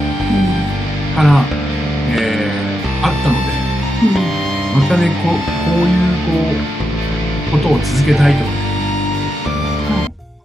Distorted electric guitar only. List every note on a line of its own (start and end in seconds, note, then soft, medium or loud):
0.00 0.16 G2 loud
0.00 0.17 D3 medium
0.00 0.20 A#3 medium
0.00 0.20 D4 medium
0.05 0.19 G3 medium
0.17 0.83 G2 loud
0.17 0.50 D3 loud
0.17 0.52 G3 loud
0.17 0.53 A#3 loud
0.17 0.53 D4 loud
0.51 0.84 D3 medium
0.51 0.70 G3 medium
0.51 0.69 A#3 medium
0.51 0.67 D4 medium
0.68 0.86 G3 medium
0.68 0.86 A#3 medium
0.68 0.87 D4 medium
0.84 1.34 G2 loud
0.84 1.16 D3 loud
0.84 1.04 G3 loud
0.84 1.02 A#3 loud
0.84 1.00 D4 loud
1.01 1.19 G3 medium
1.01 1.20 A#3 medium
1.01 1.20 D4 medium
1.18 1.67 D3 medium
1.18 1.36 G3 medium
1.18 1.35 A#3 medium
1.18 1.33 D4 loud
1.34 1.69 G3 medium
1.34 1.67 A#3 medium
1.34 1.66 D4 medium
1.67 1.84 G3 medium
1.67 1.85 A#3 medium
1.67 1.86 D4 medium
1.84 2.16 D3 medium
1.84 2.17 G3 medium
1.84 2.18 A#3 loud
1.84 2.19 D4 loud
2.17 2.81 G2 loud
2.17 2.48 D3 loud
2.17 2.49 G3 loud
2.17 2.50 A#3 loud
2.17 2.51 D4 loud
2.49 2.81 D3 medium
2.49 2.69 G3 medium
2.49 2.67 A#3 medium
2.49 2.65 D4 medium
2.66 2.82 G3 medium
2.66 2.82 A#3 medium
2.66 2.81 D4 medium
2.82 3.14 C3 loud
2.82 3.15 G3 loud
2.82 3.18 C4 loud
2.82 3.17 D#4 loud
3.15 3.47 C3 medium
3.15 3.34 G3 medium
3.15 3.33 C4 medium
3.15 3.31 D#4 medium
3.32 3.49 G3 medium
3.32 3.51 C4 medium
3.32 3.51 D#4 medium
3.48 3.80 C3 loud
3.48 3.67 G3 loud
3.48 3.67 C4 loud
3.48 3.64 D#4 loud
3.65 3.81 G3 medium
3.65 3.83 C4 medium
3.65 3.83 D#4 medium
3.81 4.32 C3 medium
3.81 4.00 G3 medium
3.81 3.98 C4 loud
3.81 3.96 D#4 loud
3.97 4.33 G3 medium
3.97 4.31 C4 medium
3.97 4.29 D#4 medium
4.31 4.47 G3 medium
4.31 4.48 C4 medium
4.31 4.49 D#4 medium
4.47 4.79 C3 medium
4.47 4.81 G3 medium
4.47 4.81 C4 medium
4.47 4.82 D#4 medium
4.80 5.12 C3 medium
4.80 5.14 G3 loud
4.80 5.15 C4 loud
4.80 5.16 D#4 loud
5.14 5.45 C3 medium
5.14 5.32 G3 medium
5.14 5.31 C4 medium
5.14 5.28 D#4 medium
5.30 5.47 G3 medium
5.30 5.46 C4 medium
5.30 5.45 D#4 medium
5.46 5.78 D3 medium
5.46 5.81 F3 loud
5.46 5.81 A3 loud
5.46 5.83 D4 loud
5.80 6.11 D3 medium
5.80 5.99 F3 medium
5.80 5.96 A3 medium
5.80 5.95 D4 loud
5.95 6.13 F3 medium
5.95 6.13 A3 medium
5.95 6.15 D4 medium
6.12 6.44 D3 loud
6.12 6.32 F3 loud
6.12 6.29 A3 loud
6.12 6.28 D4 loud
6.29 6.46 F3 medium
6.29 6.46 A3 medium
6.29 6.49 D4 medium
6.46 6.96 D3 medium
6.46 6.64 F3 medium
6.46 6.62 A3 medium
6.46 6.61 D4 loud
6.61 6.97 F3 medium
6.61 6.95 A3 medium
6.61 6.94 D4 medium
6.95 7.12 F3 medium
6.95 7.12 A3 medium
6.95 7.14 D4 medium
7.11 7.43 D3 medium
7.11 7.45 F3 medium
7.11 7.45 A3 loud
7.11 7.47 D4 medium
7.44 7.77 D3 medium
7.44 7.79 F3 loud
7.44 7.79 A3 loud
7.44 7.81 D4 loud
7.78 8.10 D3 medium
7.78 7.97 F3 medium
7.78 7.95 A3 medium
7.78 7.94 D4 medium
7.94 8.12 F3 medium
7.94 8.11 A3 medium
7.94 8.13 D4 medium
8.10 8.77 G2 medium
8.10 8.42 D3 medium
8.10 8.44 G3 loud
8.10 8.46 A#3 loud
8.10 8.47 D4 loud
8.44 8.78 D3 medium
8.44 8.64 G3 medium
8.44 8.62 A#3 medium
8.44 8.61 D4 medium
8.61 8.79 G3 medium
8.61 8.80 A#3 medium
8.61 8.81 D4 medium
8.78 10.07 G2 loud
8.78 9.11 D3 loud
8.78 8.98 G3 loud
8.78 8.97 A#3 loud
8.78 8.95 D4 loud
8.95 9.13 G3 medium
8.95 9.14 A#3 medium
8.95 9.15 D4 medium
9.12 9.62 D3 medium
9.12 9.31 G3 medium
9.12 9.29 A#3 medium
9.12 9.27 D4 medium
9.28 9.65 G3 medium
9.28 9.64 A#3 medium
9.28 9.61 D4 medium
9.62 9.79 G3 medium
9.62 9.81 A#3 medium
9.62 9.80 D4 medium
9.78 10.07 D3 medium
9.78 10.07 G3 medium
9.78 10.07 A#3 medium
9.78 10.07 D4 medium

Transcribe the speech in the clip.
うんから、えーあったので、うんまたね、こうこういうこうことを続けたいとかね、はい。